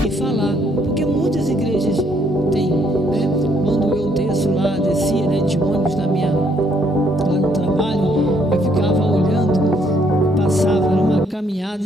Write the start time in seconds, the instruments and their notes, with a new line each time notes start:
0.05 grand piano G2 G3 D4 B4 D5, analog synth pad D3 G3 B3 B4, synth pluck G4, clean electric guitar G4, downlifter
0.18 grand piano G2 G3 D4 B4 E5, synth pluck G5
0.29 synth pluck G4, closed hi-hat
0.42 grand piano G2 G3 D4 B4 D5, synth pluck D4, closed hi-hat
0.53 grand piano G2 G3 D4 B4 E5, synth pluck B4, closed hi-hat
0.66 synth pluck G5, closed hi-hat
0.77 grand piano G2 G3 D4 B4 D5, synth pluck G4, clean electric guitar B4, closed hi-hat
0.90 grand piano G2 G3 D4 B4 D5, synth pluck G5, closed hi-hat
1.01 grand piano G2 G3 D4 B4 D5, synth pluck G4, closed hi-hat
1.14 grand piano G2 G3 D4 B4 G5, synth pluck D4, closed hi-hat
1.26 synth pluck B4, closed hi-hat
1.38 grand piano G2 G3 D4 B4 D5, synth pluck G5, closed hi-hat
1.50 grand piano G2 G3 D4 B4 E5, synth pluck G4, closed hi-hat
1.63 synth pluck G5, closed hi-hat
1.74 grand piano G2 G3 D4 B4 D5, synth pluck G4, closed hi-hat
1.87 grand piano G2 G3 D4 B4 D5, synth pluck D4, closed hi-hat
1.98 grand piano G2 G3 D4 B4 D5, clean electric guitar F#4, synth pluck B4, closed hi-hat
2.11 grand piano G2 G3 D4 B4 E5, synth pluck G5, closed hi-hat
2.22 synth pluck G4, closed hi-hat
2.35 grand piano G2 G3 D4 B4 D5, synth pluck G5, closed hi-hat
2.47 grand piano G2 G3 D4 B4 E5, synth pluck G4, closed hi-hat
2.59 synth pluck D4, closed hi-hat
2.71 grand piano G2 G3 D4 B4 D5, synth pluck B4, closed hi-hat
2.84 grand piano G2 G3 D4 B4 D5, synth pluck G5, closed hi-hat
2.95 grand piano G2 G3 D4 B4 D5, synth pluck G4, closed hi-hat
3.08 grand piano G2 G3 D4 B4 G5, synth pluck G5, closed hi-hat
3.19 synth pluck G4, closed hi-hat
3.32 grand piano G2 G3 D4 B4 D5, synth pluck D4, closed hi-hat
3.43 grand piano G2 G3 D4 B4 E5, synth pluck B4, closed hi-hat
3.56 synth pluck G5, closed hi-hat
3.68 grand piano G2 G3 D4 B4 D5, synth pluck G4, closed hi-hat
3.80 grand piano G2 G3 D4 B4 D5, synth pluck G5, closed hi-hat
3.92 grand piano G2 G3 D4 B4 D5, synth pluck G4, clean electric guitar B4, closed hi-hat
4.05 grand piano G2 G3 D4 B4 E5, synth pluck D4, closed hi-hat
4.16 synth pluck B4, closed hi-hat
4.29 grand piano G2 G3 D4 B4 D5, synth pluck G5, closed hi-hat
4.40 grand piano G2 G3 D4 B4 E5, synth pluck G4, closed hi-hat
4.53 synth pluck G5, closed hi-hat
4.64 grand piano G2 G3 D4 B4 D5, synth pluck G4, clean electric guitar D5, closed hi-hat
4.77 grand piano G2 G3 D4 B4 D5, synth pluck D4, closed hi-hat
4.89 grand piano G2 G3 D4 B4 D5, synth pluck B4, closed hi-hat
5.01 grand piano G2 G3 D4 B4 G5, synth pluck G5, closed hi-hat
5.13 synth pluck G4, closed hi-hat
5.26 grand piano G2 G3 D4 B4 D5, synth pluck G5, closed hi-hat
5.37 grand piano G2 G3 D4 B4 E5, synth pluck G4, closed hi-hat
5.50 synth pluck D4, closed hi-hat
5.61 grand piano G2 G3 D4 B4 D5, synth pluck B4, closed hi-hat
5.74 grand piano G2 G3 D4 B4 D5, synth pluck G5, closed hi-hat
5.85 grand piano G2 G3 D4 B4 D5, synth pluck G4, clean electric guitar F#5, closed hi-hat
5.98 grand piano G2 G3 D4 B4 E5, synth pluck G5, closed hi-hat
6.10 synth pluck G4, closed hi-hat
6.22 grand piano G2 G3 D4 B4 D5, synth pluck D4, closed hi-hat
6.34 grand piano G2 G3 D4 B4 E5, synth pluck B4, closed hi-hat
6.47 synth pluck G5, closed hi-hat
6.58 grand piano G2 G3 D4 B4 D5, synth pluck G4, closed hi-hat
6.71 grand piano G2 G3 D4 B4 D5, synth pluck G5, closed hi-hat
6.82 grand piano G2 G3 D4 B4 D5, synth pluck G4, closed hi-hat
6.95 grand piano G2 G3 D4 B4 G5, synth pluck D4, closed hi-hat
7.06 grand piano G2 G3 D4 B4 D5, synth pluck G4, closed hi-hat
7.19 grand piano G2 G3 D4 B4 D5, synth pluck G5, closed hi-hat
7.31 synth pluck D4, closed hi-hat
7.43 grand piano G2 G3 D4 B4 D5, synth pluck A4, closed hi-hat
7.55 synth pluck D4, closed hi-hat
7.68 grand piano G3 D4 B4 D5, synth pluck D5, closed hi-hat
7.79 grand piano G2 F#3 D4 A4 D5, analog synth pad G2 F#3 A3 F#4, synth pluck F#4, clean electric guitar A4, closed hi-hat
7.92 grand piano G2 F#3 D4 A4 E5, synth pluck F#5, closed hi-hat
8.03 synth pluck F#4, closed hi-hat
8.16 grand piano G2 F#3 D4 A4 C5, synth pluck D4, closed hi-hat
8.27 grand piano G2 F#3 D4 A4 E5, synth pluck B4, closed hi-hat
8.40 synth pluck D5, closed hi-hat
8.52 grand piano G2 F#3 D4 A4 D5, synth pluck F#4, clean electric guitar C5, closed hi-hat
8.64 grand piano G2 F#3 D4 A4 D5, synth pluck F#5, closed hi-hat
8.76 grand piano G2 F#3 D4 A4 D5, synth pluck F#4, closed hi-hat
8.89 grand piano G2 F#3 D4 A4 F#5, synth pluck D4, closed hi-hat
9.00 synth pluck B4, closed hi-hat
9.13 grand piano G2 F#3 D4 A4 D5, synth pluck D5, closed hi-hat
9.24 grand piano G2 F#3 D4 A4 E5, synth pluck F#4, closed hi-hat
9.37 synth pluck F#5, closed hi-hat
9.48 grand piano G2 F#3 D4 A4 D5, synth pluck F#4, closed hi-hat
9.61 grand piano G2 F#3 D4 A4 D5, synth pluck D4, closed hi-hat
9.72 grand piano G2 F#3 D4 A4 D5, clean electric guitar F#4, synth pluck B4, closed hi-hat
9.85 grand piano G2 F#3 D4 A4 E5, synth pluck D5, closed hi-hat
9.97 synth pluck F#4, closed hi-hat
10.09 grand piano G2 F#3 D4 A4 C5, synth pluck F#5, closed hi-hat
10.21 grand piano G2 F#3 D4 A4 E5, synth pluck F#4, closed hi-hat
10.34 synth pluck D4, closed hi-hat
10.45 grand piano G2 F#3 D4 A4 D5, synth pluck B4, closed hi-hat
10.58 grand piano G2 F#3 D4 A4 D5, synth pluck D5, closed hi-hat
10.69 grand piano G2 F#3 D4 A4 D5, synth pluck F#4, closed hi-hat
10.82 grand piano G2 F#3 D4 A4 F#5, synth pluck F#5, closed hi-hat
10.93 synth pluck F#4, closed hi-hat
11.06 grand piano G2 F#3 D4 A4 D5, synth pluck D4, closed hi-hat
11.18 grand piano G2 F#3 D4 A4 E5, synth pluck B4, closed hi-hat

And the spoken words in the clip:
e falar, porque muitas igrejas têm, né? Quando eu desço lá, descia, né, de ônibus na minha lá no trabalho, eu ficava olhando, passava, era uma caminhada